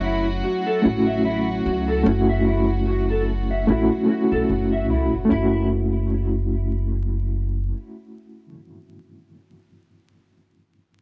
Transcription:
Already playing: F#1 F#3 A3 C#4 E4 F#4
0.04 E4
0.44 F#4
0.67 A4
0.82 A1 A3 C#4 E4
0.87 F#4
1.07 E5
1.25 E4
1.66 C#2 F#4
1.88 A4
2.03 F#1 A3 C#4
2.09 E4 F#4
2.29 E5
2.46 E4
2.87 F#4
3.10 A4
3.51 E5
3.67 A1 A3 C#4 E4
3.72 F#4
4.06 A3 C#4 F#4
4.11 E4 F#4
4.32 B1 A4
4.50 F#1
4.72 E5
4.90 C#2 E4
5.13 F#1
5.25 A3
5.29 F#1 C#4 E4
5.38 F#4

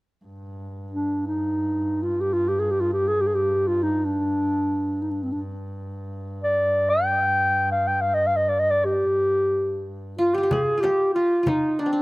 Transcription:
0.25 G2
0.91 D4
1.27 D#4
2.03 F4
2.21 G4
2.33 F4
2.48 G4
2.59 G#4
2.71 G4
2.81 F4
2.93 G4
3.08 G#4
3.21 G4
3.27 G#4
3.35 G4
3.68 F4
3.83 D#4
4.05 D4
5.02 D#4
5.11 D4
5.23 C4
5.32 D4
5.38 G2
6.43 D5
6.89 G5
7.71 F5
7.87 G5
8.01 F5
8.14 D#5
8.27 F5
8.36 D#5
8.49 D5
8.59 D#5
8.71 D5
8.85 G4
10.18 F4
10.34 F4 G4
10.43 G4
10.51 G#4, frame drum, darbuka dum
10.78 F4 G4
10.83 G4, darbuka tek, frame drum
10.98 darbuka ka
11.14 F4, darbuka ka
11.43 F4, darbuka dum, frame drum
11.48 D#4
11.79 D4
11.86 C4
11.93 D4

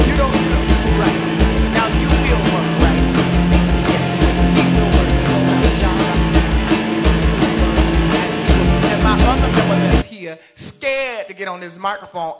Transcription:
Already playing: A2
0.00 E3 A3
0.13 A3 E4 A4 C5, kick, ride
0.18 E3
0.30 A2 E3 E4 A4 C5, snare, clap, ride
0.35 A3
0.50 E3 A3 E4 A4 C5, kick, clap, ride
0.67 E4 A4 C5, kick, snare, ride
0.84 E3 A3 E4 A4 B4, kick, ride
1.03 A2 E3 A3 E4 A4 C5, snare, clap, ride
1.19 E4 A4 C5, ride
1.38 A2 E3 A3 E4 A4 B4, kick, snare, ride
1.51 E4 A4 C5
1.56 E3 A3, kick, ride
1.73 A2 E3 E4 A4 B4, snare, clap, ride
1.77 A3
1.91 E3 A3 E4 A4 C5, kick, clap, ride
2.05 E4 A4 C5
2.10 kick, snare, ride
2.22 A3 E4 A4 D5
2.27 E3, kick, ride
2.43 A2 E3 A3 E4 A4 C5, snare, clap, ride
2.61 E4 A4 D5, ride
2.78 F2 C3 F3 F4 A4 C5, kick, snare, ride
2.93 F3 F4 A4 C5
2.98 C3, kick, ride
3.14 F2 C3 F3 F4 A4 C5, snare, clap, ride
3.31 C3 F3 F4 A4 B4, kick, clap, ride
3.50 F4 A4 C5, kick, snare, ride
3.67 C3 F3 F4 A4 C5, kick, ride
3.84 F2 C3 F4 A4 D5, clap, ride
3.88 F3, snare
4.01 F4 A4 C5, ride
4.18 F2 F4 A4 C5, kick, snare, ride
4.22 C3 F3
4.36 F3 F4 A4 C5, kick, ride
4.40 C3
4.53 F2 F4 A4 C5, snare, clap, ride
4.58 C3 F3
4.74 C3 F3 F4 A4 C5, kick, clap, ride
4.92 F4 A4 C5, kick, snare, ride
5.06 F3 F4 A4 C5, kick, ride
5.11 C3
5.22 F4 A4 C5, clap
5.26 F2 C3 F3, snare
5.43 F4 A4 C5, snare
5.60 A2 E3 E4 A4 C5, kick, crash
5.64 A3, snare
5.79 E3 A3 E4 A4 C5, kick, ride
5.96 A2 E3 A3 E4 C5, snare, clap, ride
6.00 A4
6.15 E3 A3 E4 A4, kick, clap, ride
6.19 B4
6.34 E4, kick, snare, ride
6.38 A4 C5
6.51 E3 A3 E4 A4 B4, kick, ride
6.68 A2 E3 A3 E4 A4 B4, snare, clap, ride
6.86 E4 A4 C5, ride
7.03 A2 E3 A3 E4 A4 C5, kick, snare, ride
7.22 E3 A3 E4 A4 C5, kick, ride
7.39 A2 E3 A3 E4 A4, snare, clap, ride
7.43 B4
7.57 E3 A3 E4 A4 C5 G5, kick, clap, ride
7.75 E4 A4 C5 A5, kick, snare, ride
7.92 A3 E4 A4 B4 G5, kick, ride
7.96 E3
8.08 A2 E4 A4 C5 A5, clap, ride
8.13 E3 A3, snare
8.28 E4 A4 C5 E5, ride
8.46 F2 F4 A4 C5, kick, snare, ride
8.50 C3 F3
8.64 C3 F3 F4 A4, kick, ride
8.69 D5
8.82 F2 C3 F4 A4 C5, snare, clap, ride
8.86 F3
9.01 C3 F3 F4 A4 D5, kick, clap, ride
9.19 F4 A4 D5, kick, snare, ride
9.36 C3 F3 F4 A4 C5, kick, ride
9.54 F2 C3 F3 F4 A4 C5, snare, clap, ride
9.72 F4 A4 B4, ride
9.89 F2 C3 F3 F4 A4 C5, kick, snare, ride

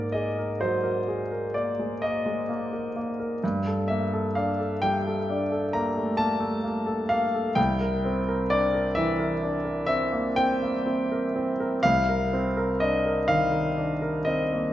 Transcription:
Already playing: G#2 A#3 A#4 D5
0.12 G#4 D#5
0.39 A#4
0.61 F#3 C5
0.83 A#4
1.08 G#4
1.32 A#4
1.54 A#3 D5
1.79 G#3
2.02 A#3 D#5
2.26 G#3
2.49 A#3
2.73 A#4
2.96 A#3
3.20 A#4
3.44 G2
3.67 A4
3.88 A#3 E5
4.13 A4
4.35 D4 F5
4.60 A4
4.82 G3 G5
5.07 A4
5.30 D4
5.52 A4
5.73 A#3 A#5
5.97 A3
6.17 A#3 A5
6.40 A3
6.64 A#3
6.86 A4
7.09 A#3 F5
7.34 A4
7.55 C2 G5
7.80 A#4
8.05 C4
8.28 A#4
8.50 D4 D5
8.74 A#4
8.95 E3 E5
9.20 A#4
9.43 D4
9.65 A#4
9.86 C4 E5
10.13 A#3
10.36 C4 G5
10.62 A#3
10.86 C4
11.12 A#4
11.36 C4
11.60 A#4
11.83 C2 F5
12.09 A#4
12.33 C4
12.57 A#4
12.80 D4 D#5
13.06 A#4
13.28 D#3 F5
13.52 A#4
13.77 D4
14.02 A#4
14.25 C4 D#5
14.53 A#3

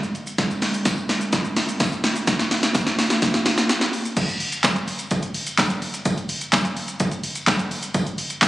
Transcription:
0.03 shaker
0.15 closed hi-hat, shaker
0.27 shaker
0.38 kick, snare, closed hi-hat, tambourine, shaker
0.50 tambourine, shaker
0.62 snare, open hi-hat, tambourine, shaker
0.74 shaker
0.85 kick, snare, closed hi-hat, tambourine, shaker
0.98 shaker
1.09 snare, open hi-hat, tambourine, shaker
1.21 shaker
1.33 kick, snare, closed hi-hat, tambourine, shaker
1.45 shaker
1.56 snare, open hi-hat, tambourine, shaker
1.69 shaker
1.80 kick, snare, closed hi-hat, tambourine, shaker
1.92 shaker
2.04 snare, open hi-hat, tambourine, shaker
2.16 shaker
2.27 kick, snare, closed hi-hat, tambourine, shaker
2.39 snare, tambourine, shaker
2.51 snare, open hi-hat, tambourine, shaker
2.63 snare, shaker
2.75 kick, snare, closed hi-hat, tambourine, shaker
2.87 snare, shaker
2.99 snare, open hi-hat, tambourine, shaker
3.10 snare, tambourine, shaker
3.22 kick, snare, closed hi-hat, tambourine, shaker
3.34 snare, tambourine, shaker
3.46 snare, open hi-hat, tambourine, shaker
3.58 snare, shaker
3.69 snare, closed hi-hat, tambourine, shaker
3.81 snare, shaker
3.93 open hi-hat, tambourine, shaker
4.05 shaker
4.17 kick, closed hi-hat, crash, tambourine, shaker
4.29 closed hi-hat, tambourine, shaker
4.40 open hi-hat, tambourine, shaker
4.52 closed hi-hat, shaker
4.64 kick, snare, clap, closed hi-hat, tambourine, shaker
4.76 closed hi-hat, shaker
4.88 open hi-hat, tambourine, shaker
4.99 closed hi-hat, tambourine, shaker
5.11 kick, closed hi-hat, tambourine, shaker
5.23 closed hi-hat, shaker
5.34 open hi-hat, tambourine, shaker
5.47 closed hi-hat, tambourine, shaker
5.58 kick, snare, clap, closed hi-hat, tambourine, shaker
5.70 closed hi-hat, shaker
5.82 open hi-hat, tambourine, shaker
5.94 closed hi-hat, shaker
6.05 kick, closed hi-hat, tambourine, shaker
6.18 closed hi-hat, shaker
6.29 open hi-hat, tambourine, shaker
6.41 closed hi-hat, shaker
6.53 kick, snare, clap, closed hi-hat, tambourine, shaker
6.65 closed hi-hat, shaker
6.77 open hi-hat, tambourine, shaker
6.88 closed hi-hat, shaker
7.00 kick, closed hi-hat, tambourine, shaker
7.11 closed hi-hat, shaker
7.24 open hi-hat, tambourine, shaker
7.35 closed hi-hat, tambourine, shaker
7.47 kick, snare, clap, closed hi-hat, tambourine, shaker
7.59 closed hi-hat, shaker
7.71 open hi-hat, tambourine, shaker
7.83 closed hi-hat, shaker
7.94 kick, closed hi-hat, tambourine, shaker
8.07 closed hi-hat, shaker
8.18 open hi-hat, tambourine, shaker
8.30 closed hi-hat, shaker
8.42 kick, snare, clap, closed hi-hat, tambourine, shaker

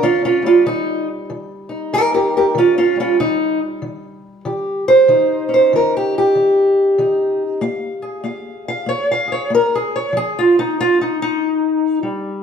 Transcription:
0.03 D#3 C#4 F4
0.25 C#4 F4
0.42 G3 C#4
0.47 F4
0.66 D#3 D#4
1.30 D#3
1.69 D#4
1.93 D#3 G4 A#4
2.14 G4 A#4
2.37 G4 A#4
2.55 D#3 C#4 F4
2.78 C#4 F4
2.96 G3
3.00 C#4 F4
3.20 D#3 D#4
3.82 D#3
4.45 D#3 G4
4.88 C5
5.08 D#3 D#4
5.49 C#4
5.54 C5
5.73 D#3 A#4
5.97 G4
6.18 G4
6.35 D#3
6.98 D#3 D#4
7.61 A#3 F5
8.02 G#4
8.24 A#3 F5
8.68 F5
8.86 A#3 C#5
9.11 F5
9.28 G#4
9.32 C#5
9.50 A#3
9.55 A#4
9.75 G#4
9.96 C#5
10.13 F3
10.17 G#4
10.39 F4
10.59 D#4
10.80 F4
11.01 D#4
11.22 D#4
12.03 G3

